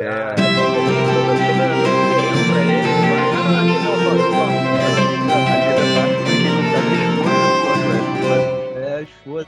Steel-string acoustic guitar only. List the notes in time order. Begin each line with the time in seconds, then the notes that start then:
0.37 C3 G3 C4 E4 G4
0.55 G3 C4 E4 G4
0.63 C4 E4 G4
0.78 C4 E4 G4
0.86 C3 G3 C4 E4 G4
1.05 G3 C4 E4 G4
1.12 C4 E4 G4
1.28 C4 E4 G4
1.36 C3 G3 C4 E4 G4
1.53 G3 C4 E4 G4
1.61 C4 E4 G4
1.77 C4 E4 G4
1.84 C3 G3 C4 E4 G4
2.02 G3 C4 E4 G4
2.10 C4 E4 G4
2.25 C4 E4 G4
2.33 D3 F3 A#3 D4 A#4
2.51 F3 A#3 D4 A#4
2.59 A#3 D4 A#4
2.75 A#3 D4 A#4
2.82 D3 F3 A#3 D4 A#4
3.00 F3 A#3 D4 A#4
3.09 A#3 D4 A#4
3.24 A#3 D4 A#4
3.31 F3 C4 F4 A4
3.49 F3 C4 F4 A4
3.57 C4 F4 A4
3.73 C4 F4 A4
3.80 F3 C4 F4 A4
3.99 F3 C4 F4 A4
4.07 C4 F4 A4
4.23 C4 F4 A4
4.31 C3 G3 C4 E4 C5
4.48 G3 C4 E4 C5
4.56 C4 E4 C5
4.72 C4 E4 C5
4.80 C3 G3 C4 E4 C5
4.98 G3 C4 E4 C5
5.05 C4 E4 C5
5.21 C4 E4 C5
5.28 C3 G3 C4 E4 C5
5.46 G3 C4 E4 C5
5.53 C4 E4 C5
5.68 C4 E4 C5
5.76 C3 G3 C4 E4 C5
5.95 G3 C4 E4 C5
6.03 C4 E4 C5
6.18 C4 E4 C5
6.26 D3 F3 A#3 D4 A#4
6.44 F3 A#3 D4 A#4
6.52 A#3 D4 A#4
6.68 A#3 D4 A#4
6.75 D3 F3 A#3 D4 A#4
6.93 F3 A#3 D4 A#4
7.00 A#3 D4 A#4
7.16 A#3 D4 A#4
7.24 C3 G3 D4 E4 G4
7.41 G3 D4 E4 G4
7.50 D4 E4 G4
7.65 D4 E4 G4
7.74 C3 G3 D4 E4 G4
7.91 G3 D4 E4 G4
7.99 D4 E4 G4
8.15 D4 E4 G4
8.22 C3 G3 D4 E4 G4